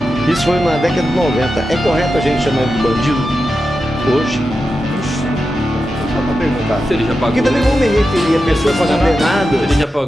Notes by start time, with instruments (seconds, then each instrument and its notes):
Already playing: overdriven electric guitar D2 B2, tonewheel organ D4 F#4 A4, lead electric guitar D5
0.15 fingered electric bass A1, overdriven electric guitar D2 B2
0.31 overdriven electric guitar D2 A2, lead electric guitar E5
0.35 fingered electric bass F#1, lead electric guitar F5
0.67 overdriven electric guitar D2 A2
0.87 fingered electric bass F#1, overdriven electric guitar D2 B2, lead electric guitar F#5
1.20 fingered electric bass F#1, overdriven electric guitar D2 B2
1.39 fingered electric bass D1, overdriven electric guitar D2 A2, lead electric guitar F#5
1.72 fingered electric bass D1, overdriven electric guitar D2 A2, lead electric guitar F5
1.91 fingered electric bass F#1, overdriven electric guitar D2 B2
2.24 fingered electric bass F#1, overdriven electric guitar D2 B2
2.42 fingered electric bass A1, overdriven electric guitar D2 A2
2.46 lead electric guitar F#5
2.76 fingered electric bass A1, overdriven electric guitar D2 A2
2.80 lead electric guitar D5
2.95 fingered electric bass F#1, overdriven electric guitar D2 B2
3.29 fingered electric bass F#1, overdriven electric guitar D2 B2
3.46 fingered electric bass D1, overdriven electric guitar D2 A2, tonewheel organ A3 D4 F#4, lead electric guitar D5
3.80 fingered electric bass D1, overdriven electric guitar D2 A2
3.99 fingered electric bass A1, overdriven electric guitar D2 B2
4.31 fingered electric bass A1, overdriven electric guitar D2 B2
4.50 fingered electric bass F#1, overdriven electric guitar D2 A2
4.83 overdriven electric guitar D2 A2
5.02 fingered electric bass F#1, overdriven electric guitar D2 B2
5.36 fingered electric bass F#1, overdriven electric guitar D2 B2
5.54 fingered electric bass D1, overdriven electric guitar D2 A2
5.87 fingered electric bass D1, overdriven electric guitar D2 A2
6.07 fingered electric bass F#1, overdriven electric guitar D2 B2
6.40 fingered electric bass F#1, overdriven electric guitar D2 B2
6.58 fingered electric bass A1, overdriven electric guitar D2 A2
6.92 fingered electric bass A1, overdriven electric guitar D2 A2
7.10 fingered electric bass F#1, overdriven electric guitar D2 B2
7.43 fingered electric bass A1, overdriven electric guitar D2 B2, lead electric guitar C5
7.63 fingered electric bass G1, overdriven electric guitar G2 D3, tonewheel organ D4 G4 B4, kick, open hi-hat
7.96 fingered electric bass G1, overdriven electric guitar G2 D3, lead electric guitar D5, kick
8.14 fingered electric bass D2, overdriven electric guitar G2 E3, snare, open hi-hat
8.48 fingered electric bass D2, overdriven electric guitar G2 E3, lead electric guitar C#5, kick
8.66 fingered electric bass B1, overdriven electric guitar G2 D3, lead electric guitar F5, open hi-hat
8.85 snare
9.00 overdriven electric guitar G2 D3, kick
9.18 fingered electric bass B1, overdriven electric guitar G2 E3, lead electric guitar G5, snare, open hi-hat
9.50 fingered electric bass B1, overdriven electric guitar G2 E3
9.70 fingered electric bass G1, overdriven electric guitar G2 D3, lead electric guitar G5, kick, open hi-hat